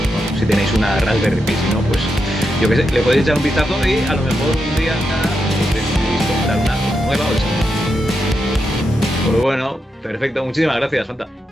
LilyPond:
<<
  \new Staff \with { instrumentName = "Lead electric guitar" } { \time 4/4 \key d \phrygian \tempo 4 = 127 r1 | r1 | r1 | r8 a''8 g''8 f''8 g''8 f''8 d''8 c''8 |
a'2 r2 | }
  \new Staff \with { instrumentName = "Distorted electric guitar" } { \clef bass \time 4/4 \key d \phrygian <a, e a>8 <d, a,>8 <g, d g>8 <c g c'>8 <d, a, d>8 <d, a,>8 <f, c f>8 <d, a,>8 | <f, c f>8 <g, d g>8 <f, c f>8 <f, c>8 <ees, bes, ees>8 <f, c>8 <f, c f>8 <c g c'>8~ | <c g c'>8 <f, c>8 <bes, f bes>8 <ees bes ees'>8 <bes, f bes>8 <f, c f>8 <g, d g>4 | <d, a, d>8 <f, c f>8 <d, a, d>8 <d, a,>8 <c g c'>8 <d, a,>8 <d, a, d>8 <a, e a>8~ |
<a, e a>8 <d, a,>8 <g, d g>8 <c g c'>8 <d, a, d>8 <d, a,>8 <f, c f>8 <d, a,>8 | }
  \new Staff \with { instrumentName = "Picked electric bass" } { \clef bass \time 4/4 \key d \phrygian a,,8 d,,8 g,,8 c,8 d,,8 d,,8 f,,8 d,,8 | f,,8 g,,8 f,,8 f,,8 r8 f,,8 f,,8 c,8~ | c,8 f,,8 bes,,8 ees,8 bes,,8 f,,8 g,,4 | d,,8 f,,8 d,,8 d,,8 c,8 d,,8 d,,8 a,,8~ |
a,,8 d,,8 g,,8 c,8 d,,8 d,,8 f,,8 d,,8 | }
  \new DrumStaff \with { instrumentName = "Drums" } \drummode { \time 4/4 <bd cymr>16 sn16 cymr8 <cymr sn>8 <bd cymr>8 <bd cymr>8 cymr8 <cymr sn>8 cymr8 | <bd cymr>16 sn16 <bd cymr>8 <cymr sn>8 cymr8 <bd cymr>8 cymr8 <cymr sn>8 <bd cymr>8 | <bd cymr>16 sn16 cymr8 <cymr sn>8 <bd cymr>8 <bd cymr>8 cymr8 <cymr sn>8 sn16 sn16 | <cymc bd>16 sn16 bd8 <hho sn>4 <hho bd>4 <hho sn>8 bd8 |
<hho bd>16 sn8. <hho sn>8 bd8 <hho bd>4 <hho sn>4 | }
>>